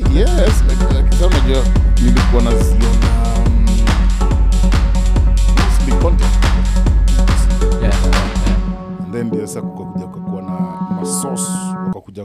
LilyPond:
<<
  \new Staff \with { instrumentName = "Synth stab" } { \time 4/4 \key fis \minor \tempo 4 = 141 r4. r16 <fis cis' a'>16 r2 | r4. r16 <fis cis' a'>16 r2 | r4. r16 <fis cis' a'>16 r2 | r4. r16 <fis cis' a'>16 r2 |
r4. r16 <fis cis' a'>16 r8. <fis cis' a'>16 r4 | r4. r16 <fis cis' a'>16 r2 | r4. r16 <fis cis' a'>16 r2 | }
  \new Staff \with { instrumentName = "Synth arpeggio sound" } { \clef bass \time 4/4 \key fis \minor fis16 fis16 r16 fis16 fis16 r16 fis16 fis16 r16 fis16 fis16 r16 fis16 fis16 r16 fis16 | fis16 r16 fis16 fis16 r16 fis16 fis16 r16 fis16 fis16 r16 fis16 fis16 r16 fis16 fis16 | r16 fis16 fis16 r16 fis16 fis16 r16 fis16 fis16 r16 fis16 fis16 r16 fis16 fis16 r16 | fis16 fis16 r16 fis16 fis16 r16 fis16 fis16 r16 fis16 fis16 r16 fis16 fis16 r16 fis16 |
fis16 r16 fis16 fis16 r16 fis16 fis16 r16 fis16 fis16 r16 fis16 fis16 r16 fis16 fis16 | fis16 fis16 r16 fis16 fis16 r16 fis16 fis16 r16 fis16 fis16 r16 fis16 fis16 r16 fis16 | fis16 r16 fis16 fis16 r16 fis16 fis16 r16 fis16 fis16 r16 fis16 fis16 r16 fis16 fis16 | }
  \new Staff \with { instrumentName = "Synth drone" } { \clef bass \time 4/4 \key fis \minor fis1~ | fis1~ | fis1~ | fis1~ |
fis1 | fis1~ | fis1 | }
  \new Staff \with { instrumentName = "Sub bass" } { \clef bass \time 4/4 \key fis \minor r16 fis,,16 fis,,16 fis,,16 r16 fis,,16 r16 fis,,16 r16 fis,,16 fis,,16 fis,,16 r8 fis,,16 fis,,16 | r16 fis,,16 fis,,16 fis,,16 r16 fis,,16 r16 fis,,16 r16 fis,,16 fis,,16 fis,,16 r8 fis,,16 fis,,16 | r16 fis,,16 fis,,16 fis,,16 r16 fis,,16 r16 fis,,16 r16 fis,,16 fis,,16 fis,,16 r8 fis,,16 fis,,16 | r16 fis,,16 fis,,16 fis,,16 r16 fis,,16 r16 fis,,16 r16 fis,,16 fis,,16 fis,,16 r8 fis,,16 fis,,16 |
r16 fis,,16 fis,,16 fis,,16 r16 fis,,16 r16 fis,,16 r16 fis,,16 fis,,16 fis,,16 r8 fis,,16 fis,,16 | r1 | r1 | }
  \new DrumStaff \with { instrumentName = "Drums" } \drummode { \time 4/4 <hh bd>8 hho16 hh16 <hc hh bd>8 hho16 hh16 <hh bd>8 hho16 hh16 <hc hh bd>8 hho16 hh16 | <hh bd>8 hho16 hh16 <hc hh bd>8 hho16 hh16 <hh bd>8 <hc hho>16 hh16 <hc hh bd>8 hho16 hh16 | <hh bd>8 hho16 hh16 <hc hh bd>8 hho16 hh16 <hh bd>8 hho16 hh16 <hc hh bd>8 hho16 hh16 | <hh bd>8 hho16 hh16 <hc hh bd>8 hho16 hh16 <hh bd>8 <hc hho>16 hh16 <hc hh bd>8 hho16 hh16 |
<hh bd>8 hho16 hh16 <hc hh bd>8 hho16 hh16 hh8 <hc hho>16 hh16 <hc hh>16 sn16 hho16 <hh sn>16 | r4 r4 r4 r4 | r4 r4 r4 r4 | }
>>